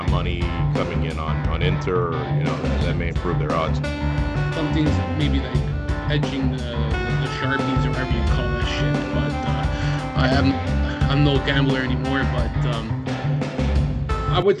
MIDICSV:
0, 0, Header, 1, 7, 480
1, 0, Start_track
1, 0, Tempo, 684151
1, 58, Time_signature, 4, 2, 24, 8
1, 10120, End_track
2, 0, Start_track
2, 0, Title_t, "Overdriven electric guitar"
2, 0, Program_c, 0, 29
2, 287, Note_on_c, 0, 54, 86
2, 288, Note_on_c, 0, 60, 84
2, 296, Note_on_c, 0, 64, 87
2, 296, Note_on_c, 0, 69, 99
2, 392, Note_off_c, 0, 54, 0
2, 393, Note_off_c, 0, 60, 0
2, 397, Note_off_c, 0, 64, 0
2, 397, Note_off_c, 0, 69, 0
2, 899, Note_on_c, 0, 71, 86
2, 905, Note_on_c, 0, 64, 94
2, 908, Note_on_c, 0, 60, 84
2, 910, Note_on_c, 0, 54, 74
2, 998, Note_off_c, 0, 71, 0
2, 1001, Note_off_c, 0, 64, 0
2, 1002, Note_off_c, 0, 60, 0
2, 1003, Note_off_c, 0, 54, 0
2, 1140, Note_on_c, 0, 69, 96
2, 1144, Note_on_c, 0, 64, 91
2, 1147, Note_on_c, 0, 54, 83
2, 1149, Note_on_c, 0, 60, 79
2, 1248, Note_off_c, 0, 54, 0
2, 1252, Note_off_c, 0, 64, 0
2, 1253, Note_off_c, 0, 60, 0
2, 1254, Note_off_c, 0, 69, 0
2, 1492, Note_on_c, 0, 54, 65
2, 1497, Note_on_c, 0, 60, 67
2, 1500, Note_on_c, 0, 64, 75
2, 1504, Note_on_c, 0, 69, 65
2, 1594, Note_off_c, 0, 54, 0
2, 1596, Note_off_c, 0, 60, 0
2, 1598, Note_off_c, 0, 64, 0
2, 1600, Note_off_c, 0, 69, 0
2, 1861, Note_on_c, 0, 69, 64
2, 1862, Note_on_c, 0, 64, 51
2, 1866, Note_on_c, 0, 60, 58
2, 1870, Note_on_c, 0, 54, 51
2, 1936, Note_off_c, 0, 69, 0
2, 1937, Note_off_c, 0, 64, 0
2, 1939, Note_off_c, 0, 60, 0
2, 1941, Note_off_c, 0, 54, 0
2, 2220, Note_on_c, 0, 54, 74
2, 2227, Note_on_c, 0, 60, 70
2, 2228, Note_on_c, 0, 64, 76
2, 2230, Note_on_c, 0, 69, 78
2, 2317, Note_off_c, 0, 54, 0
2, 2321, Note_off_c, 0, 60, 0
2, 2321, Note_off_c, 0, 64, 0
2, 2322, Note_off_c, 0, 69, 0
2, 2812, Note_on_c, 0, 71, 102
2, 2817, Note_on_c, 0, 60, 69
2, 2818, Note_on_c, 0, 64, 90
2, 2823, Note_on_c, 0, 54, 69
2, 2953, Note_off_c, 0, 71, 0
2, 2955, Note_off_c, 0, 60, 0
2, 2956, Note_off_c, 0, 64, 0
2, 2959, Note_off_c, 0, 54, 0
2, 3168, Note_on_c, 0, 54, 78
2, 3172, Note_on_c, 0, 60, 83
2, 3175, Note_on_c, 0, 64, 88
2, 3179, Note_on_c, 0, 69, 75
2, 3281, Note_off_c, 0, 69, 0
2, 3285, Note_off_c, 0, 64, 0
2, 3288, Note_off_c, 0, 60, 0
2, 3310, Note_off_c, 0, 54, 0
2, 3408, Note_on_c, 0, 54, 67
2, 3412, Note_on_c, 0, 60, 69
2, 3417, Note_on_c, 0, 64, 72
2, 3418, Note_on_c, 0, 69, 85
2, 3510, Note_off_c, 0, 54, 0
2, 3512, Note_off_c, 0, 60, 0
2, 3515, Note_off_c, 0, 64, 0
2, 3515, Note_off_c, 0, 69, 0
2, 3770, Note_on_c, 0, 69, 60
2, 3775, Note_on_c, 0, 64, 58
2, 3778, Note_on_c, 0, 60, 50
2, 3781, Note_on_c, 0, 54, 47
2, 3849, Note_off_c, 0, 69, 0
2, 3852, Note_off_c, 0, 64, 0
2, 3853, Note_off_c, 0, 60, 0
2, 3855, Note_off_c, 0, 54, 0
2, 4127, Note_on_c, 0, 54, 78
2, 4133, Note_on_c, 0, 64, 97
2, 4134, Note_on_c, 0, 60, 75
2, 4140, Note_on_c, 0, 69, 96
2, 4229, Note_off_c, 0, 54, 0
2, 4232, Note_off_c, 0, 64, 0
2, 4233, Note_off_c, 0, 60, 0
2, 4236, Note_off_c, 0, 69, 0
2, 4727, Note_on_c, 0, 71, 102
2, 4732, Note_on_c, 0, 64, 87
2, 4735, Note_on_c, 0, 60, 76
2, 4740, Note_on_c, 0, 54, 72
2, 4829, Note_off_c, 0, 71, 0
2, 4831, Note_off_c, 0, 64, 0
2, 4833, Note_off_c, 0, 60, 0
2, 4835, Note_off_c, 0, 54, 0
2, 4966, Note_on_c, 0, 69, 89
2, 4972, Note_on_c, 0, 64, 81
2, 4976, Note_on_c, 0, 60, 81
2, 4979, Note_on_c, 0, 54, 66
2, 5075, Note_off_c, 0, 54, 0
2, 5079, Note_off_c, 0, 60, 0
2, 5081, Note_off_c, 0, 64, 0
2, 5086, Note_off_c, 0, 69, 0
2, 5316, Note_on_c, 0, 54, 85
2, 5326, Note_on_c, 0, 60, 77
2, 5327, Note_on_c, 0, 64, 72
2, 5328, Note_on_c, 0, 69, 83
2, 5423, Note_off_c, 0, 54, 0
2, 5428, Note_off_c, 0, 60, 0
2, 5429, Note_off_c, 0, 64, 0
2, 5429, Note_off_c, 0, 69, 0
2, 5692, Note_on_c, 0, 69, 61
2, 5695, Note_on_c, 0, 64, 50
2, 5697, Note_on_c, 0, 60, 53
2, 5701, Note_on_c, 0, 54, 49
2, 5769, Note_off_c, 0, 69, 0
2, 5771, Note_off_c, 0, 64, 0
2, 5772, Note_off_c, 0, 60, 0
2, 5774, Note_off_c, 0, 54, 0
2, 6040, Note_on_c, 0, 54, 69
2, 6044, Note_on_c, 0, 60, 84
2, 6048, Note_on_c, 0, 64, 93
2, 6053, Note_on_c, 0, 69, 85
2, 6145, Note_off_c, 0, 54, 0
2, 6147, Note_off_c, 0, 60, 0
2, 6149, Note_off_c, 0, 64, 0
2, 6152, Note_off_c, 0, 69, 0
2, 6642, Note_on_c, 0, 71, 96
2, 6644, Note_on_c, 0, 64, 79
2, 6649, Note_on_c, 0, 60, 78
2, 6651, Note_on_c, 0, 54, 78
2, 6746, Note_off_c, 0, 71, 0
2, 6747, Note_off_c, 0, 64, 0
2, 6750, Note_off_c, 0, 60, 0
2, 6751, Note_off_c, 0, 54, 0
2, 6883, Note_on_c, 0, 69, 82
2, 6885, Note_on_c, 0, 64, 99
2, 6889, Note_on_c, 0, 60, 78
2, 6894, Note_on_c, 0, 54, 80
2, 6987, Note_off_c, 0, 69, 0
2, 6988, Note_off_c, 0, 64, 0
2, 6990, Note_off_c, 0, 60, 0
2, 6992, Note_off_c, 0, 54, 0
2, 7360, Note_on_c, 0, 69, 90
2, 7363, Note_on_c, 0, 64, 81
2, 7364, Note_on_c, 0, 60, 75
2, 7368, Note_on_c, 0, 54, 66
2, 7466, Note_off_c, 0, 69, 0
2, 7467, Note_off_c, 0, 60, 0
2, 7467, Note_off_c, 0, 64, 0
2, 7470, Note_off_c, 0, 54, 0
2, 7960, Note_on_c, 0, 54, 82
2, 7963, Note_on_c, 0, 60, 83
2, 7966, Note_on_c, 0, 64, 99
2, 7971, Note_on_c, 0, 69, 102
2, 8066, Note_off_c, 0, 54, 0
2, 8067, Note_off_c, 0, 60, 0
2, 8069, Note_off_c, 0, 64, 0
2, 8071, Note_off_c, 0, 69, 0
2, 8564, Note_on_c, 0, 71, 92
2, 8567, Note_on_c, 0, 64, 85
2, 8569, Note_on_c, 0, 60, 86
2, 8576, Note_on_c, 0, 54, 76
2, 8678, Note_off_c, 0, 54, 0
2, 8681, Note_off_c, 0, 60, 0
2, 8685, Note_off_c, 0, 64, 0
2, 8692, Note_off_c, 0, 71, 0
2, 8799, Note_on_c, 0, 69, 92
2, 8804, Note_on_c, 0, 64, 81
2, 8805, Note_on_c, 0, 60, 74
2, 8810, Note_on_c, 0, 54, 68
2, 8918, Note_off_c, 0, 54, 0
2, 8919, Note_off_c, 0, 60, 0
2, 8922, Note_off_c, 0, 64, 0
2, 8926, Note_off_c, 0, 69, 0
2, 9165, Note_on_c, 0, 54, 72
2, 9169, Note_on_c, 0, 60, 68
2, 9171, Note_on_c, 0, 64, 80
2, 9173, Note_on_c, 0, 69, 80
2, 9269, Note_off_c, 0, 54, 0
2, 9271, Note_off_c, 0, 60, 0
2, 9272, Note_off_c, 0, 64, 0
2, 9273, Note_off_c, 0, 69, 0
2, 9535, Note_on_c, 0, 69, 60
2, 9541, Note_on_c, 0, 64, 58
2, 9542, Note_on_c, 0, 60, 51
2, 9545, Note_on_c, 0, 54, 48
2, 9613, Note_off_c, 0, 69, 0
2, 9616, Note_off_c, 0, 60, 0
2, 9616, Note_off_c, 0, 64, 0
2, 9618, Note_off_c, 0, 54, 0
2, 9887, Note_on_c, 0, 54, 77
2, 9892, Note_on_c, 0, 60, 77
2, 9897, Note_on_c, 0, 64, 78
2, 9897, Note_on_c, 0, 69, 75
2, 10032, Note_off_c, 0, 54, 0
2, 10034, Note_off_c, 0, 60, 0
2, 10037, Note_off_c, 0, 64, 0
2, 10037, Note_off_c, 0, 69, 0
2, 10120, End_track
3, 0, Start_track
3, 0, Title_t, "Tenor saxophone"
3, 0, Program_c, 1, 66
3, 2690, Note_on_c, 1, 62, 106
3, 3053, Note_on_c, 1, 66, 100
3, 3063, Note_off_c, 1, 62, 0
3, 3162, Note_off_c, 1, 66, 0
3, 3167, Note_on_c, 1, 62, 102
3, 3405, Note_on_c, 1, 60, 89
3, 3415, Note_off_c, 1, 62, 0
3, 3651, Note_on_c, 1, 57, 80
3, 3662, Note_off_c, 1, 60, 0
3, 4015, Note_on_c, 1, 62, 84
3, 4025, Note_off_c, 1, 57, 0
3, 4253, Note_off_c, 1, 62, 0
3, 4867, Note_on_c, 1, 66, 111
3, 5098, Note_on_c, 1, 69, 113
3, 5108, Note_off_c, 1, 66, 0
3, 5578, Note_on_c, 1, 65, 97
3, 5588, Note_off_c, 1, 69, 0
3, 5814, Note_on_c, 1, 66, 100
3, 5824, Note_off_c, 1, 65, 0
3, 6062, Note_on_c, 1, 62, 98
3, 6072, Note_off_c, 1, 66, 0
3, 6538, Note_on_c, 1, 60, 98
3, 6548, Note_off_c, 1, 62, 0
3, 6768, Note_on_c, 1, 62, 91
3, 6779, Note_off_c, 1, 60, 0
3, 7005, Note_on_c, 1, 60, 96
3, 7016, Note_off_c, 1, 62, 0
3, 7480, Note_on_c, 1, 62, 83
3, 7490, Note_off_c, 1, 60, 0
3, 7721, Note_off_c, 1, 62, 0
3, 7725, Note_on_c, 1, 60, 90
3, 7968, Note_on_c, 1, 62, 90
3, 7978, Note_off_c, 1, 60, 0
3, 8259, Note_off_c, 1, 62, 0
3, 8446, Note_on_c, 1, 60, 80
3, 8672, Note_off_c, 1, 60, 0
3, 9886, Note_on_c, 1, 69, 103
3, 10120, Note_off_c, 1, 69, 0
3, 10120, End_track
4, 0, Start_track
4, 0, Title_t, "Fingered electric bass"
4, 0, Program_c, 2, 33
4, 57, Note_on_c, 2, 38, 112
4, 153, Note_off_c, 2, 38, 0
4, 415, Note_on_c, 2, 50, 92
4, 512, Note_off_c, 2, 50, 0
4, 657, Note_on_c, 2, 38, 98
4, 753, Note_off_c, 2, 38, 0
4, 894, Note_on_c, 2, 38, 84
4, 991, Note_off_c, 2, 38, 0
4, 1136, Note_on_c, 2, 50, 96
4, 1232, Note_off_c, 2, 50, 0
4, 1375, Note_on_c, 2, 48, 96
4, 1471, Note_off_c, 2, 48, 0
4, 1617, Note_on_c, 2, 50, 94
4, 1712, Note_off_c, 2, 50, 0
4, 1856, Note_on_c, 2, 37, 92
4, 1951, Note_off_c, 2, 37, 0
4, 1975, Note_on_c, 2, 38, 121
4, 2070, Note_off_c, 2, 38, 0
4, 2331, Note_on_c, 2, 50, 81
4, 2428, Note_off_c, 2, 50, 0
4, 2576, Note_on_c, 2, 38, 96
4, 2671, Note_off_c, 2, 38, 0
4, 2818, Note_on_c, 2, 38, 77
4, 2911, Note_off_c, 2, 38, 0
4, 3057, Note_on_c, 2, 50, 79
4, 3151, Note_off_c, 2, 50, 0
4, 3301, Note_on_c, 2, 38, 94
4, 3393, Note_off_c, 2, 38, 0
4, 3422, Note_on_c, 2, 42, 100
4, 3514, Note_off_c, 2, 42, 0
4, 3663, Note_on_c, 2, 37, 88
4, 3754, Note_off_c, 2, 37, 0
4, 3893, Note_on_c, 2, 38, 107
4, 3988, Note_off_c, 2, 38, 0
4, 4261, Note_on_c, 2, 50, 94
4, 4353, Note_off_c, 2, 50, 0
4, 4500, Note_on_c, 2, 38, 93
4, 4592, Note_off_c, 2, 38, 0
4, 4742, Note_on_c, 2, 38, 82
4, 4833, Note_off_c, 2, 38, 0
4, 4982, Note_on_c, 2, 50, 89
4, 5073, Note_off_c, 2, 50, 0
4, 5221, Note_on_c, 2, 48, 92
4, 5312, Note_off_c, 2, 48, 0
4, 5448, Note_on_c, 2, 50, 75
4, 5544, Note_off_c, 2, 50, 0
4, 5688, Note_on_c, 2, 37, 90
4, 5784, Note_off_c, 2, 37, 0
4, 5809, Note_on_c, 2, 38, 121
4, 5905, Note_off_c, 2, 38, 0
4, 6171, Note_on_c, 2, 50, 83
4, 6266, Note_off_c, 2, 50, 0
4, 6406, Note_on_c, 2, 38, 92
4, 6504, Note_off_c, 2, 38, 0
4, 6645, Note_on_c, 2, 38, 93
4, 6743, Note_off_c, 2, 38, 0
4, 6891, Note_on_c, 2, 50, 81
4, 6986, Note_off_c, 2, 50, 0
4, 7130, Note_on_c, 2, 38, 97
4, 7226, Note_off_c, 2, 38, 0
4, 7253, Note_on_c, 2, 42, 92
4, 7348, Note_off_c, 2, 42, 0
4, 7493, Note_on_c, 2, 37, 92
4, 7588, Note_off_c, 2, 37, 0
4, 7728, Note_on_c, 2, 38, 105
4, 7825, Note_off_c, 2, 38, 0
4, 8091, Note_on_c, 2, 50, 96
4, 8187, Note_off_c, 2, 50, 0
4, 8332, Note_on_c, 2, 38, 90
4, 8427, Note_off_c, 2, 38, 0
4, 8574, Note_on_c, 2, 38, 78
4, 8669, Note_off_c, 2, 38, 0
4, 8809, Note_on_c, 2, 50, 91
4, 8906, Note_off_c, 2, 50, 0
4, 9053, Note_on_c, 2, 48, 89
4, 9149, Note_off_c, 2, 48, 0
4, 9290, Note_on_c, 2, 50, 79
4, 9387, Note_off_c, 2, 50, 0
4, 9533, Note_on_c, 2, 37, 100
4, 9630, Note_off_c, 2, 37, 0
4, 9656, Note_on_c, 2, 38, 127
4, 9751, Note_off_c, 2, 38, 0
4, 10018, Note_on_c, 2, 50, 95
4, 10113, Note_off_c, 2, 50, 0
4, 10120, End_track
5, 0, Start_track
5, 0, Title_t, "Muted fingered electric bass strokes"
5, 299, Note_on_c, 9, 29, 52
5, 369, Note_off_c, 9, 29, 0
5, 1017, Note_on_c, 9, 29, 48
5, 1087, Note_off_c, 9, 29, 0
5, 2216, Note_on_c, 9, 29, 49
5, 2286, Note_off_c, 9, 29, 0
5, 2935, Note_on_c, 9, 29, 48
5, 3005, Note_off_c, 9, 29, 0
5, 4136, Note_on_c, 9, 29, 51
5, 4206, Note_off_c, 9, 29, 0
5, 4853, Note_on_c, 9, 29, 43
5, 4923, Note_off_c, 9, 29, 0
5, 6049, Note_on_c, 9, 29, 55
5, 6119, Note_off_c, 9, 29, 0
5, 6767, Note_on_c, 9, 29, 46
5, 6837, Note_off_c, 9, 29, 0
5, 7968, Note_on_c, 9, 29, 51
5, 8038, Note_off_c, 9, 29, 0
5, 8691, Note_on_c, 9, 29, 48
5, 8761, Note_off_c, 9, 29, 0
5, 9899, Note_on_c, 9, 29, 52
5, 9969, Note_off_c, 9, 29, 0
5, 10120, End_track
6, 0, Start_track
6, 0, Title_t, "Muted overdriven electric guitar strokes"
6, 534, Note_on_c, 9, 29, 43
6, 604, Note_off_c, 9, 29, 0
6, 659, Note_on_c, 9, 29, 49
6, 729, Note_off_c, 9, 29, 0
6, 1022, Note_on_c, 9, 29, 48
6, 1092, Note_off_c, 9, 29, 0
6, 1257, Note_on_c, 9, 29, 44
6, 1327, Note_off_c, 9, 29, 0
6, 1373, Note_on_c, 9, 29, 48
6, 1443, Note_off_c, 9, 29, 0
6, 1738, Note_on_c, 9, 29, 41
6, 1808, Note_off_c, 9, 29, 0
6, 2465, Note_on_c, 9, 29, 38
6, 2536, Note_off_c, 9, 29, 0
6, 2580, Note_on_c, 9, 29, 43
6, 2650, Note_off_c, 9, 29, 0
6, 3048, Note_on_c, 9, 29, 42
6, 3118, Note_off_c, 9, 29, 0
6, 3290, Note_on_c, 9, 29, 43
6, 3360, Note_off_c, 9, 29, 0
6, 3647, Note_on_c, 9, 29, 45
6, 3717, Note_off_c, 9, 29, 0
6, 4369, Note_on_c, 9, 29, 44
6, 4439, Note_off_c, 9, 29, 0
6, 4488, Note_on_c, 9, 29, 44
6, 4558, Note_off_c, 9, 29, 0
6, 4847, Note_on_c, 9, 29, 44
6, 4917, Note_off_c, 9, 29, 0
6, 5084, Note_on_c, 9, 29, 41
6, 5154, Note_off_c, 9, 29, 0
6, 5203, Note_on_c, 9, 29, 47
6, 5274, Note_off_c, 9, 29, 0
6, 5569, Note_on_c, 9, 29, 36
6, 5639, Note_off_c, 9, 29, 0
6, 6284, Note_on_c, 9, 29, 42
6, 6354, Note_off_c, 9, 29, 0
6, 6407, Note_on_c, 9, 29, 37
6, 6478, Note_off_c, 9, 29, 0
6, 6766, Note_on_c, 9, 29, 39
6, 6836, Note_off_c, 9, 29, 0
6, 7008, Note_on_c, 9, 29, 46
6, 7079, Note_off_c, 9, 29, 0
6, 7124, Note_on_c, 9, 29, 42
6, 7195, Note_off_c, 9, 29, 0
6, 7242, Note_on_c, 9, 29, 29
6, 7312, Note_off_c, 9, 29, 0
6, 7479, Note_on_c, 9, 29, 34
6, 7549, Note_off_c, 9, 29, 0
6, 7602, Note_on_c, 9, 29, 45
6, 7672, Note_off_c, 9, 29, 0
6, 8201, Note_on_c, 9, 29, 37
6, 8271, Note_off_c, 9, 29, 0
6, 8324, Note_on_c, 9, 29, 45
6, 8394, Note_off_c, 9, 29, 0
6, 8686, Note_on_c, 9, 29, 36
6, 8756, Note_off_c, 9, 29, 0
6, 8927, Note_on_c, 9, 29, 46
6, 8997, Note_off_c, 9, 29, 0
6, 9045, Note_on_c, 9, 29, 38
6, 9115, Note_off_c, 9, 29, 0
6, 9414, Note_on_c, 9, 29, 38
6, 9484, Note_off_c, 9, 29, 0
6, 10120, End_track
7, 0, Start_track
7, 0, Title_t, "Drums"
7, 54, Note_on_c, 9, 42, 93
7, 55, Note_on_c, 9, 36, 115
7, 124, Note_off_c, 9, 42, 0
7, 125, Note_off_c, 9, 36, 0
7, 291, Note_on_c, 9, 42, 73
7, 296, Note_on_c, 9, 36, 95
7, 361, Note_off_c, 9, 42, 0
7, 366, Note_off_c, 9, 36, 0
7, 528, Note_on_c, 9, 42, 78
7, 529, Note_on_c, 9, 38, 114
7, 598, Note_off_c, 9, 42, 0
7, 599, Note_off_c, 9, 38, 0
7, 773, Note_on_c, 9, 42, 68
7, 844, Note_off_c, 9, 42, 0
7, 1015, Note_on_c, 9, 36, 97
7, 1085, Note_off_c, 9, 36, 0
7, 1735, Note_on_c, 9, 38, 100
7, 1805, Note_off_c, 9, 38, 0
7, 1850, Note_on_c, 9, 38, 89
7, 1921, Note_off_c, 9, 38, 0
7, 1972, Note_on_c, 9, 42, 99
7, 1973, Note_on_c, 9, 36, 98
7, 2042, Note_off_c, 9, 42, 0
7, 2044, Note_off_c, 9, 36, 0
7, 2215, Note_on_c, 9, 36, 85
7, 2216, Note_on_c, 9, 42, 70
7, 2285, Note_off_c, 9, 36, 0
7, 2286, Note_off_c, 9, 42, 0
7, 2453, Note_on_c, 9, 42, 83
7, 2455, Note_on_c, 9, 38, 103
7, 2524, Note_off_c, 9, 42, 0
7, 2525, Note_off_c, 9, 38, 0
7, 2697, Note_on_c, 9, 42, 65
7, 2767, Note_off_c, 9, 42, 0
7, 2930, Note_on_c, 9, 42, 70
7, 2933, Note_on_c, 9, 36, 88
7, 3000, Note_off_c, 9, 42, 0
7, 3003, Note_off_c, 9, 36, 0
7, 3055, Note_on_c, 9, 38, 32
7, 3125, Note_off_c, 9, 38, 0
7, 3173, Note_on_c, 9, 42, 73
7, 3243, Note_off_c, 9, 42, 0
7, 3411, Note_on_c, 9, 42, 82
7, 3412, Note_on_c, 9, 38, 107
7, 3482, Note_off_c, 9, 38, 0
7, 3482, Note_off_c, 9, 42, 0
7, 3651, Note_on_c, 9, 38, 31
7, 3651, Note_on_c, 9, 42, 66
7, 3721, Note_off_c, 9, 38, 0
7, 3721, Note_off_c, 9, 42, 0
7, 3892, Note_on_c, 9, 36, 102
7, 3893, Note_on_c, 9, 42, 98
7, 3963, Note_off_c, 9, 36, 0
7, 3963, Note_off_c, 9, 42, 0
7, 4130, Note_on_c, 9, 42, 63
7, 4133, Note_on_c, 9, 36, 94
7, 4200, Note_off_c, 9, 42, 0
7, 4203, Note_off_c, 9, 36, 0
7, 4371, Note_on_c, 9, 42, 74
7, 4372, Note_on_c, 9, 38, 112
7, 4441, Note_off_c, 9, 42, 0
7, 4442, Note_off_c, 9, 38, 0
7, 4616, Note_on_c, 9, 42, 64
7, 4686, Note_off_c, 9, 42, 0
7, 4846, Note_on_c, 9, 42, 66
7, 4850, Note_on_c, 9, 36, 86
7, 4916, Note_off_c, 9, 42, 0
7, 4921, Note_off_c, 9, 36, 0
7, 4973, Note_on_c, 9, 38, 30
7, 5043, Note_off_c, 9, 38, 0
7, 5089, Note_on_c, 9, 42, 66
7, 5159, Note_off_c, 9, 42, 0
7, 5327, Note_on_c, 9, 38, 106
7, 5327, Note_on_c, 9, 42, 85
7, 5397, Note_off_c, 9, 38, 0
7, 5397, Note_off_c, 9, 42, 0
7, 5446, Note_on_c, 9, 36, 90
7, 5516, Note_off_c, 9, 36, 0
7, 5566, Note_on_c, 9, 38, 31
7, 5566, Note_on_c, 9, 42, 72
7, 5636, Note_off_c, 9, 38, 0
7, 5636, Note_off_c, 9, 42, 0
7, 5687, Note_on_c, 9, 36, 88
7, 5757, Note_off_c, 9, 36, 0
7, 5800, Note_on_c, 9, 42, 97
7, 5806, Note_on_c, 9, 36, 115
7, 5871, Note_off_c, 9, 42, 0
7, 5876, Note_off_c, 9, 36, 0
7, 6044, Note_on_c, 9, 42, 71
7, 6047, Note_on_c, 9, 36, 80
7, 6115, Note_off_c, 9, 42, 0
7, 6117, Note_off_c, 9, 36, 0
7, 6275, Note_on_c, 9, 42, 73
7, 6276, Note_on_c, 9, 38, 109
7, 6345, Note_off_c, 9, 42, 0
7, 6346, Note_off_c, 9, 38, 0
7, 6523, Note_on_c, 9, 42, 71
7, 6593, Note_off_c, 9, 42, 0
7, 6645, Note_on_c, 9, 38, 34
7, 6715, Note_off_c, 9, 38, 0
7, 6758, Note_on_c, 9, 42, 78
7, 6765, Note_on_c, 9, 36, 90
7, 6828, Note_off_c, 9, 42, 0
7, 6835, Note_off_c, 9, 36, 0
7, 6887, Note_on_c, 9, 38, 30
7, 6958, Note_off_c, 9, 38, 0
7, 7005, Note_on_c, 9, 42, 66
7, 7076, Note_off_c, 9, 42, 0
7, 7239, Note_on_c, 9, 38, 114
7, 7239, Note_on_c, 9, 42, 92
7, 7309, Note_off_c, 9, 38, 0
7, 7309, Note_off_c, 9, 42, 0
7, 7484, Note_on_c, 9, 42, 73
7, 7485, Note_on_c, 9, 38, 33
7, 7555, Note_off_c, 9, 38, 0
7, 7555, Note_off_c, 9, 42, 0
7, 7724, Note_on_c, 9, 42, 83
7, 7727, Note_on_c, 9, 36, 117
7, 7794, Note_off_c, 9, 42, 0
7, 7797, Note_off_c, 9, 36, 0
7, 7964, Note_on_c, 9, 42, 74
7, 7968, Note_on_c, 9, 36, 86
7, 8035, Note_off_c, 9, 42, 0
7, 8038, Note_off_c, 9, 36, 0
7, 8205, Note_on_c, 9, 42, 86
7, 8206, Note_on_c, 9, 38, 105
7, 8275, Note_off_c, 9, 42, 0
7, 8276, Note_off_c, 9, 38, 0
7, 8452, Note_on_c, 9, 42, 72
7, 8522, Note_off_c, 9, 42, 0
7, 8572, Note_on_c, 9, 38, 35
7, 8642, Note_off_c, 9, 38, 0
7, 8686, Note_on_c, 9, 42, 75
7, 8689, Note_on_c, 9, 36, 81
7, 8756, Note_off_c, 9, 42, 0
7, 8759, Note_off_c, 9, 36, 0
7, 8928, Note_on_c, 9, 42, 69
7, 8999, Note_off_c, 9, 42, 0
7, 9169, Note_on_c, 9, 38, 52
7, 9239, Note_off_c, 9, 38, 0
7, 9412, Note_on_c, 9, 38, 85
7, 9482, Note_off_c, 9, 38, 0
7, 9530, Note_on_c, 9, 38, 92
7, 9600, Note_off_c, 9, 38, 0
7, 9650, Note_on_c, 9, 42, 93
7, 9654, Note_on_c, 9, 36, 120
7, 9720, Note_off_c, 9, 42, 0
7, 9724, Note_off_c, 9, 36, 0
7, 9895, Note_on_c, 9, 42, 66
7, 9896, Note_on_c, 9, 36, 86
7, 9965, Note_off_c, 9, 42, 0
7, 9966, Note_off_c, 9, 36, 0
7, 10120, End_track
0, 0, End_of_file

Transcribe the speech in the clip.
of money coming in on on Inter, you know that that may improve their odds. Some things maybe like edging the, the, the sharpies or whatever you call that shit. But uh, I am I'm no gambler anymore. But um, I would